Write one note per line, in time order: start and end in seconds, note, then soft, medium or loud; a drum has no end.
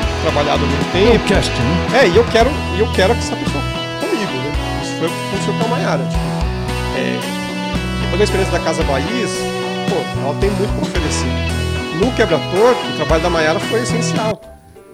0.00 0.22 E1 medium
0.00 1.84 E2 medium
0.00 1.86 B2 loud
0.00 0.28 E3 loud
0.00 1.87 E3 loud
0.00 0.17 G#3 medium
0.00 0.09 E4 medium
0.00 2.39 G#4 medium
0.00 2.39 B4 medium
0.00 2.37 E5 medium
0.00 0.09 E5 loud
0.00 2.39 B5 medium
0.00 kick loud
0.00 crash loud
0.04 0.16 B3 loud
0.04 0.15 E4 loud
0.16 0.28 G#3 medium
0.16 0.30 B3 medium
0.16 0.30 E4 medium
0.28 0.38 E1 loud
0.28 0.54 E3 loud
0.28 0.55 G#3 loud
0.28 1.84 B3 medium
0.28 0.55 B3 loud
0.28 0.56 E4 loud
0.28 1.84 B4 medium
0.28 crash medium
0.55 0.75 E2 medium
0.55 0.79 E3 medium
0.55 0.80 G#3 medium
0.55 0.81 B3 medium
0.55 0.82 E4 medium
0.55 crash medium
0.68 0.80 G#3 medium
0.68 0.82 B3 medium
0.68 0.82 E4 medium
0.68 snare soft
0.80 1.06 E3 loud
0.80 1.07 G#3 loud
0.80 1.08 B3 loud
0.80 1.08 E4 loud
0.80 snare loud
0.80 crash loud
0.94 1.14 G#1 loud
1.07 1.47 E3 medium
1.07 1.21 G#3 medium
1.07 1.21 B3 medium
1.07 1.21 E4 medium
1.07 kick medium
1.07 crash medium
1.20 1.49 G#3 medium
1.20 1.47 B3 medium
1.20 1.46 E4 medium
1.20 muted overdriven electric guitar stroke medium
1.35 1.55 G#1 loud
1.35 kick loud
1.35 crash medium
1.48 1.60 G#3 medium
1.48 1.61 B3 medium
1.48 1.62 E4 medium
1.60 1.81 E2 medium
1.60 1.85 E3 medium
1.60 1.74 G#3 medium
1.60 1.74 B3 medium
1.60 1.74 E4 medium
1.60 crash medium
1.74 1.87 G#3 medium
1.74 1.88 B3 medium
1.74 1.90 E4 medium
1.74 muted overdriven electric guitar stroke medium
1.86 2.12 E2 medium
1.86 2.12 B2 medium
1.86 2.13 E3 medium
1.86 2.14 G#3 loud
1.86 2.14 B3 medium
1.86 2.15 E4 loud
1.86 snare medium
2.01 high tom medium
2.13 2.24 E2 loud
2.13 2.39 E3 medium
2.13 2.29 G#3 medium
2.13 2.27 B3 medium
2.13 2.26 E4 medium
2.13 mid tom medium
2.27 2.40 G#3 medium
2.27 2.40 B3 medium
2.27 2.39 E4 medium
2.27 floor tom medium
2.40 3.20 E2 medium
2.40 2.65 E2 medium
2.40 3.74 E2 medium
2.40 2.66 B2 medium
2.40 2.66 E3 medium
2.40 2.90 B3 medium
2.40 2.96 B4 medium
2.40 kick loud
2.40 open hi-hat soft
2.67 2.91 E2 medium
2.67 2.91 B2 medium
2.67 4.00 E3 medium
2.94 3.18 E2 medium
2.94 3.18 B2 medium
2.94 4.27 G#3 medium
2.94 3.44 D4 medium
2.94 3.50 D5 medium
2.94 open hi-hat medium
3.21 3.45 E2 medium
3.21 3.45 B2 medium
3.21 3.73 B3 medium
3.47 3.67 B1 medium
3.47 3.71 E2 medium
3.47 3.72 B2 medium
3.47 4.81 E4 medium
3.47 3.73 E4 medium
3.47 3.74 E5 medium
3.47 snare loud
3.47 open hi-hat medium
3.74 3.98 E2 medium
3.74 3.98 B2 medium
3.74 4.27 B3 medium
3.74 4.24 E4 medium
3.74 4.30 E5 loud
4.01 4.26 E2 medium
4.01 4.26 B2 medium
4.01 4.80 E3 medium
4.01 4.26 E3 medium
4.01 open hi-hat soft
4.27 4.51 E2 medium
4.27 4.51 B2 medium
4.27 5.33 B3 medium
4.27 4.53 D4 medium
4.27 4.54 D5 medium
4.53 4.74 B1 loud
4.53 4.79 E2 medium
4.53 5.87 E2 medium
4.53 4.79 B2 medium
4.53 4.79 E3 medium
4.53 5.04 C#4 medium
4.53 5.07 C#5 medium
4.53 kick medium
4.53 open hi-hat soft
4.81 5.05 E2 medium
4.81 5.05 B2 medium
4.81 6.13 E3 medium
5.07 5.32 E2 medium
5.07 5.32 B2 medium
5.07 6.41 G#3 medium
5.07 5.32 B3 medium
5.07 5.31 B4 medium
5.07 open hi-hat medium
5.32 5.58 E2 medium
5.32 5.59 B2 medium
5.32 6.42 E3 medium
5.32 5.83 B3 soft
5.32 5.86 B3 medium
5.32 5.83 B4 medium
5.32 snare soft
5.60 5.85 E2 medium
5.60 5.85 B2 medium
5.60 6.40 E4 medium
5.60 snare loud
5.60 open hi-hat medium
5.87 6.12 E2 medium
5.87 6.12 B2 medium
5.87 7.21 B3 medium
6.14 6.39 E2 medium
6.14 6.39 B2 medium
6.14 6.41 E3 medium
6.14 6.39 E3 medium
6.14 kick medium
6.14 open hi-hat medium
6.40 6.61 B1 medium
6.40 6.66 B2 medium
6.40 6.68 B2 medium
6.40 6.66 F#3 medium
6.40 6.66 B3 medium
6.40 kick medium
6.66 6.87 B1 medium
6.66 8.01 B2 medium
6.66 6.93 B2 medium
6.66 6.93 F#3 medium
6.66 7.18 B3 medium
6.66 6.93 B3 loud
6.66 7.22 B4 medium
6.66 open hi-hat medium
6.95 7.19 B2 medium
6.95 8.27 F#3 medium
6.95 7.19 F#3 medium
7.21 7.45 B2 medium
7.21 7.45 F#3 medium
7.21 9.35 B3 medium
7.21 7.71 D4 medium
7.21 7.77 D5 medium
7.21 open hi-hat medium
7.48 7.72 B2 medium
7.48 7.72 F#3 medium
7.48 8.00 D4 medium
7.73 8.54 B1 medium
7.73 7.98 B2 medium
7.73 7.99 F#3 medium
7.73 8.00 E4 medium
7.73 9.08 F#4 medium
7.73 8.00 E5 medium
7.73 snare loud
7.73 open hi-hat medium
8.01 8.25 B2 medium
8.01 8.25 F#3 medium
8.01 8.54 D4 medium
8.01 8.78 E4 medium
8.01 8.85 E5 medium
8.28 8.53 B2 medium
8.28 9.07 F#3 medium
8.28 8.52 F#3 loud
8.28 8.54 B3 medium
8.28 open hi-hat medium
8.54 8.78 B2 medium
8.54 8.78 F#3 medium
8.54 9.62 D4 medium
8.81 9.01 E2 loud
8.81 9.06 B2 medium
8.81 10.15 B2 medium
8.81 9.07 F#3 medium
8.81 9.07 B3 loud
8.81 9.06 D4 medium
8.81 9.09 D5 medium
8.81 kick medium
8.81 open hi-hat soft
9.07 9.32 B2 medium
9.07 10.42 F#3 medium
9.07 9.33 F#3 medium
9.07 10.11 F#4 medium
9.07 10.11 F#5 medium
9.34 9.59 B2 medium
9.34 9.59 F#3 medium
9.34 11.49 B3 medium
9.34 open hi-hat medium
9.62 9.86 B2 medium
9.62 9.86 F#3 medium
9.62 10.15 D4 medium
9.88 10.13 B2 medium
9.88 10.13 F#3 medium
9.88 10.96 F#4 medium
9.88 snare loud
9.88 open hi-hat medium
10.14 10.75 B2 medium
10.14 10.40 B2 medium
10.14 10.40 F#3 medium
10.14 10.68 D4 medium
10.42 10.67 B2 medium
10.42 10.67 F#3 medium
10.42 10.96 F#3 medium
10.42 10.67 B3 medium
10.42 kick medium
10.42 open hi-hat medium
10.69 10.93 B2 medium
10.69 10.93 F#3 medium
10.69 10.96 D4 medium
10.69 kick medium
10.83 snare medium
10.95 11.76 E2 medium
10.95 11.21 E2 medium
10.95 12.30 E2 medium
10.95 11.21 B2 medium
10.95 11.21 E3 medium
10.95 11.45 E4 medium
10.95 11.50 E5 medium
10.95 kick loud
10.95 open hi-hat medium
10.95 crash medium
11.23 11.46 E2 medium
11.23 11.47 B2 medium
11.23 12.55 E3 medium
11.49 11.73 E2 medium
11.49 11.73 B2 medium
11.49 12.83 G#3 medium
11.49 11.99 F#4 medium
11.49 11.99 F#5 medium
11.49 open hi-hat medium
11.76 12.00 E2 medium
11.76 12.00 B2 medium
11.76 12.28 B3 medium
12.02 12.22 B1 medium
12.02 12.26 E2 medium
12.02 12.27 B2 medium
12.02 14.17 E4 medium
12.02 12.27 G#4 medium
12.02 12.30 G#5 medium
12.02 snare loud
12.02 open hi-hat medium
12.29 12.53 E2 medium
12.29 12.53 B2 medium
12.29 12.82 B3 medium
12.29 12.79 G#4 medium
12.29 12.85 G#5 medium
12.56 12.81 E2 medium
12.56 12.81 B2 medium
12.56 13.37 E3 medium
12.56 12.81 E3 medium
12.56 open hi-hat medium
12.83 13.07 E2 medium
12.83 13.07 B2 medium
12.83 13.90 B3 medium
12.83 13.08 F#4 medium
12.83 13.11 F#5 medium
13.09 13.30 B1 loud
13.09 13.35 E2 medium
13.09 14.31 E2 medium
13.09 13.35 B2 medium
13.09 13.35 E3 loud
13.09 13.60 E4 medium
13.09 13.60 E5 medium
13.09 kick medium
13.09 open hi-hat medium
13.36 13.60 E2 medium
13.36 13.60 B2 medium
13.36 14.31 E3 medium
13.62 13.86 E2 medium
13.62 13.87 B2 medium
13.62 14.31 G#3 medium
13.62 14.13 F#4 medium
13.62 14.16 F#5 medium
13.62 open hi-hat medium
13.89 14.13 E2 medium
13.89 14.14 B2 medium
13.89 14.31 E3 medium
13.89 14.31 B3 medium
14.16 14.31 E2 medium
14.16 14.31 B2 medium
14.16 14.31 E4 medium
14.16 14.31 G#4 medium
14.16 14.31 G#5 medium
14.16 snare loud
14.16 open hi-hat medium